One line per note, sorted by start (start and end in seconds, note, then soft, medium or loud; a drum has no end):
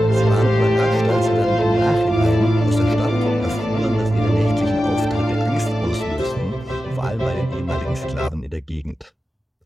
0.00 2.06 A1 medium
0.00 2.06 A2 medium
0.00 0.10 A4 medium
0.00 0.10 C5 medium
0.09 1.08 G4 loud
0.09 0.26 C5 medium
0.09 0.26 F5 medium
0.09 0.25 C6 medium
0.27 0.44 A4 medium
0.27 0.43 C5 medium
0.27 0.43 A5 medium
0.43 0.60 C5 medium
0.43 0.60 F5 soft
0.43 0.60 C6 medium
0.60 0.77 A4 medium
0.60 0.76 C5 medium
0.60 0.77 A5 medium
0.78 0.93 C5 medium
0.78 0.93 F5 medium
0.78 0.93 C6 medium
0.93 1.11 A4 medium
0.93 1.10 C5 medium
0.93 1.10 A5 medium
1.09 1.59 F4 loud
1.09 1.27 C5 medium
1.09 1.27 F5 medium
1.09 1.27 C6 medium
1.28 1.44 A4 medium
1.28 1.44 C5 medium
1.28 1.44 A5 medium
1.43 1.59 C5 medium
1.43 1.59 F5 medium
1.43 1.59 C6 medium
1.60 2.09 F4 loud
1.60 1.77 A4 medium
1.60 1.77 C5 medium
1.60 1.77 A5 medium
1.76 1.93 C5 medium
1.76 1.93 F5 medium
1.76 1.93 C6 medium
1.93 2.10 A4 medium
1.93 2.10 C5 medium
1.93 2.10 A5 medium
2.09 5.96 A1 medium
2.09 5.97 A2 medium
2.09 2.60 E4 loud
2.09 2.25 F4 medium
2.09 2.26 F5 medium
2.09 2.25 D6 medium
2.26 2.43 A4 medium
2.26 2.43 D5 medium
2.26 2.43 A5 medium
2.42 2.60 F4 medium
2.42 2.60 F5 medium
2.42 2.59 D6 medium
2.58 3.10 D4 medium
2.58 2.76 A4 medium
2.58 2.77 D5 medium
2.58 2.76 A5 medium
2.76 2.92 F4 medium
2.76 2.92 F5 medium
2.76 2.92 D6 soft
2.93 3.10 A4 medium
2.93 3.10 D5 soft
2.93 3.10 A5 medium
3.09 3.60 B3 loud
3.09 3.27 F4 medium
3.09 3.27 F5 soft
3.09 3.26 D6 medium
3.26 3.44 A4 soft
3.26 3.44 D5 medium
3.26 3.43 A5 medium
3.42 3.59 F4 soft
3.42 3.59 F5 soft
3.42 3.59 D6 soft
3.60 4.12 A3 medium
3.60 3.78 A4 soft
3.60 3.78 D5 medium
3.60 3.77 A5 soft
3.77 3.95 F4 soft
3.77 3.95 F5 soft
3.77 3.95 D6 soft
3.93 4.12 A4 soft
3.93 4.12 D5 soft
3.93 4.13 A5 medium
4.10 6.01 D4 medium
4.10 4.29 F4 soft
4.10 4.28 F5 soft
4.10 4.28 D6 soft
4.28 4.47 A4 soft
4.28 4.46 D5 soft
4.28 4.47 A5 soft
4.46 4.65 F4 soft
4.46 4.64 F5 soft
4.46 4.64 D6 soft
4.62 4.81 A4 soft
4.62 5.11 G5 medium
4.62 4.82 A5 soft
4.82 4.97 F4 soft
4.82 4.97 D6 soft
4.98 5.16 A4 soft
4.98 5.15 A5 soft
5.14 5.32 F4 medium
5.14 5.66 F5 medium
5.14 5.32 D6 soft
5.30 5.50 A4 soft
5.30 5.48 A5 soft
5.49 5.65 F4 soft
5.49 5.65 D6 soft
5.66 5.83 A4 soft
5.66 6.01 D5 medium
5.66 5.83 A5 soft
5.83 6.00 F4 soft
5.83 6.00 D6 soft
6.00 6.18 A4 soft
6.00 6.18 E5 soft
6.00 6.18 A5 soft
6.17 6.25 C2 soft
6.17 6.24 C3 soft
6.17 6.33 G4 soft
6.17 6.34 C5 soft
6.17 6.33 E5 soft
6.17 triangle soft
6.34 6.41 C2 soft
6.34 6.42 C3 soft
6.34 6.41 G4 soft
6.34 6.43 B4 soft
6.34 6.41 D5 soft
6.51 6.58 C2 soft
6.51 6.58 C3 soft
6.51 6.58 G4 soft
6.51 6.59 C5 soft
6.51 6.58 E5 soft
6.67 6.76 C2 soft
6.67 6.75 C3 soft
6.67 6.84 G4 soft
6.67 6.84 C5 soft
6.67 6.84 E5 soft
6.84 6.92 C2 soft
6.84 6.92 C3 soft
6.84 6.92 G4 soft
6.84 6.92 B4 soft
6.84 6.91 D5 soft
7.02 7.09 C2 soft
7.02 7.09 C3 soft
7.02 7.09 G4 soft
7.02 7.10 C5 soft
7.02 7.09 E5 soft
7.18 7.26 C2 soft
7.18 7.26 C3 soft
7.18 7.35 G4 soft
7.18 7.35 C5 soft
7.18 7.34 E5 soft
7.35 7.43 C2 soft
7.35 7.43 C3 soft
7.35 7.43 G4 soft
7.35 7.42 B4 soft
7.35 7.42 D5 soft
7.51 7.60 C2 soft
7.51 7.59 C3 soft
7.51 7.60 G4 soft
7.51 7.59 C5 soft
7.51 7.58 E5 soft
7.68 7.76 C2 soft
7.68 7.76 C3 soft
7.68 7.85 G4 soft
7.68 7.85 C5 soft
7.68 7.84 E5 soft
7.85 7.93 C2 soft
7.85 7.93 C3 soft
7.85 7.93 G4 soft
7.85 7.92 B4 soft
7.85 7.92 D5 soft
8.02 8.10 C2 soft
8.02 8.09 C3 soft
8.02 8.10 G4 soft
8.02 8.09 C5 soft
8.02 8.09 E5 soft
8.18 8.26 C2 soft
8.18 8.26 C3 soft
8.18 8.28 G4 soft
8.18 8.28 C5 soft
8.18 8.28 E5 soft